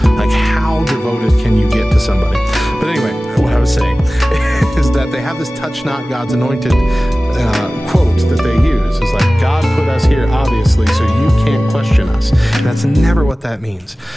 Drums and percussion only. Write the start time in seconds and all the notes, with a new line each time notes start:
0.04 kick, closed hi-hat
0.45 closed hi-hat
0.87 clap, closed hi-hat
1.28 kick, open hi-hat
1.70 closed hi-hat
1.92 kick
2.54 clap, closed hi-hat
2.96 open hi-hat
3.37 kick, closed hi-hat
3.79 closed hi-hat
3.99 kick
4.20 clap, closed hi-hat
4.62 kick, closed hi-hat, open hi-hat
4.73 closed hi-hat
4.83 closed hi-hat
4.93 closed hi-hat
6.70 kick, closed hi-hat
7.12 closed hi-hat
7.54 clap, closed hi-hat
7.95 kick, open hi-hat
8.37 closed hi-hat
8.58 kick
9.20 clap, closed hi-hat
9.62 open hi-hat
10.03 kick, closed hi-hat
10.45 closed hi-hat
10.66 kick
10.87 clap, closed hi-hat
11.28 kick, open hi-hat
11.70 closed hi-hat
11.91 kick
12.33 kick
12.53 clap, closed hi-hat
12.95 open hi-hat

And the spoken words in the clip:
Like, how devoted can you get to somebody? But anyway, what I was saying is that they have this touch not God's anointed uh, quote that they use. is like, God put us here, obviously, so you can't question us. And that's never what that means.